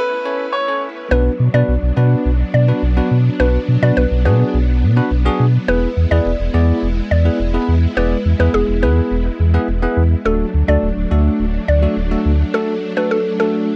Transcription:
Already playing: string machine A3 B3 C#4 E4 B4, grand piano B4
0.25 tine electric piano C#4 A4 C#5
0.52 grand piano C#5
0.68 tine electric piano C#4 A4 C#5
1.11 sub bass B1, string machine F#3 B3 D4, tine electric piano B3 D4 F#4 B4, synth pluck B4
1.40 sub bass B2
1.54 sub bass B2, tine electric piano B3 D4 F#4 B4, synth pluck D5
1.68 sub bass B1
1.83 sub bass B1
1.97 sub bass B2, tine electric piano B3 D4 F#4 B4
2.25 sub bass B1
2.54 sub bass B2, synth pluck D5
2.68 tine electric piano B3 D4 F#4 B4
2.83 sub bass B1
2.97 tine electric piano B3 D4 F#4 B4
3.11 sub bass B2
3.39 sub bass B1, tine electric piano B3 D4 F#4 B4, synth pluck B4
3.68 sub bass B2
3.82 sub bass B2, tine electric piano B3 D4 F#4 B4, synth pluck D5
3.97 sub bass B1, synth pluck B4
4.11 sub bass B1
4.25 sub bass B2, tine electric piano B3 D4 F#4 G#4, synth pluck B4
4.54 sub bass B1
4.83 sub bass B2
4.97 tine electric piano B3 D4 F#4 B4
5.11 sub bass B1
5.25 tine electric piano B3 D4 F#4 G#4
5.40 sub bass B2
5.68 sub bass E1, string machine G#3 E4, tine electric piano B3 E4 G#4 B4, synth pluck B4
5.97 sub bass E2
6.11 sub bass E2, tine electric piano B3 E4 G#4 B4, synth pluck D5
6.25 sub bass E1
6.40 sub bass E1
6.54 sub bass E2, tine electric piano B3 E4 G#4 D5
6.83 sub bass E1
7.11 sub bass E2, synth pluck D5
7.25 tine electric piano B3 E4 G#4 B4
7.40 sub bass E1
7.54 tine electric piano B3 E4 G#4 B4
7.68 sub bass E2
7.97 sub bass E1, tine electric piano B3 E4 G#4 D5, synth pluck B4
8.25 sub bass E2
8.40 sub bass E2, tine electric piano B3 E4 G#4 B4, synth pluck B4
8.54 sub bass E1, synth pluck G#4
8.68 sub bass E1
8.82 sub bass E2, tine electric piano B3 E4 G#4 B4, synth pluck B4
9.11 sub bass E1
9.40 sub bass E2
9.54 tine electric piano B3 E4 G#4 B4
9.68 sub bass E1
9.82 tine electric piano B3 E4 G#4 B4
9.97 sub bass E2
10.25 sub bass D1, string machine F#3 A3 D4, tine electric piano A3 D4 F#4 A4, synth pluck A4
10.54 sub bass D2
10.68 sub bass D2, tine electric piano A3 D4 F#4 A4, synth pluck D5
10.83 sub bass D1
10.97 sub bass D1
11.11 sub bass D2, tine electric piano A3 D4 F#4 A4
11.40 sub bass D1
11.68 sub bass D2, synth pluck D5
11.82 tine electric piano A3 D4 F#4 A4
11.97 sub bass D1
12.11 tine electric piano A3 D4 F#4 A4
12.25 sub bass D2
12.54 tine electric piano A3 D4 F#4 A4, synth pluck A4
12.97 tine electric piano A3 D4 F#4 A4, synth pluck B4
13.11 synth pluck A4
13.39 tine electric piano A3 D4 F#4 A4, synth pluck A4

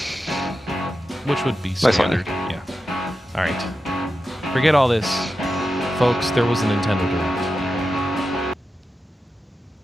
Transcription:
0.08 fingered electric bass E1, open hi-hat
0.28 fingered electric bass F#1, overdriven electric guitar F#2 C#3 F#3, snare, clap, open hi-hat
0.48 fingered electric bass C#2, open hi-hat
0.68 fingered electric bass F#1, overdriven electric guitar F#2 C#3 F#3, kick, open hi-hat
0.89 fingered electric bass E2, open hi-hat
1.08 fingered electric bass F#1, snare, clap, open hi-hat
1.28 fingered electric bass F#1, overdriven electric guitar F#2 C#3 F#3, open hi-hat
1.48 fingered electric bass F#2, open hi-hat
1.68 fingered electric bass F#2, open hi-hat
1.88 fingered electric bass F#1, overdriven electric guitar F#2 C#3 F#3, snare, clap, open hi-hat
2.08 fingered electric bass F#1, open hi-hat
2.27 fingered electric bass F#1, overdriven electric guitar F#2 C#3 F#3, kick, open hi-hat
2.47 fingered electric bass F#1, open hi-hat
2.66 fingered electric bass F#1, snare, clap, open hi-hat
2.87 fingered electric bass F#1, overdriven electric guitar F#2 C#3 F#3, open hi-hat
3.07 fingered electric bass B1, open hi-hat
3.27 fingered electric bass E1, open hi-hat
3.45 fingered electric bass F#1, overdriven electric guitar F#2 C#3 F#3, clap, open hi-hat
3.49 snare
3.65 fingered electric bass C#2, open hi-hat
3.85 fingered electric bass F#1, overdriven electric guitar F#2 C#3 F#3, kick, open hi-hat
4.05 fingered electric bass E2, open hi-hat
4.24 fingered electric bass F#1, snare, clap, open hi-hat
4.43 fingered electric bass F#1, overdriven electric guitar F#2 C#3 F#3, open hi-hat
4.64 fingered electric bass F#2, open hi-hat
4.83 fingered electric bass F#2, open hi-hat
5.02 fingered electric bass F#1, overdriven electric guitar F#2 C#3 F#3, snare, clap
5.23 fingered electric bass F#1, snare
5.39 fingered electric bass F#1, overdriven electric guitar F#2 C#3 F#3, crash
5.43 kick
5.59 fingered electric bass F#1, overdriven electric guitar F#2 C#3 F#3, crash
5.79 fingered electric bass F#1, overdriven electric guitar F#2 C#3 F#3, snare, clap, crash
6.00 fingered electric bass F#1, overdriven electric guitar F#2 C#3 F#3, kick, crash
6.18 fingered electric bass D#2, overdriven electric guitar F#2 C#3 F#3, kick, crash
6.39 fingered electric bass F#1, overdriven electric guitar F#2 C#3 F#3, kick, crash
6.59 fingered electric bass F#1, overdriven electric guitar F#2 C#3 F#3, snare, clap, crash
6.77 fingered electric bass F#1, overdriven electric guitar F#2 C#3 F#3, crash
6.97 fingered electric bass F#1, overdriven electric guitar F#2 C#3 F#3, kick, crash
7.17 fingered electric bass F#1, overdriven electric guitar F#2 C#3 F#3, crash
7.35 fingered electric bass F#1, overdriven electric guitar F#2 C#3 F#3, clap
7.39 snare, crash
7.56 fingered electric bass F#1, overdriven electric guitar F#2 C#3 F#3, kick, crash
7.74 overdriven electric guitar F#2 C#3 F#3
7.78 fingered electric bass F#1, kick, crash
7.93 overdriven electric guitar F#2 C#3 F#3
7.98 fingered electric bass F#1, kick, crash
8.14 fingered electric bass F#1, overdriven electric guitar F#2 C#3 F#3, clap, crash
8.18 snare
8.33 fingered electric bass C#2, overdriven electric guitar F#2 C#3 F#3
8.38 crash

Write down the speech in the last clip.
which would be Most likely. standard. Yeah. All right. Forget all this, folks. There was a Nintendo Direct.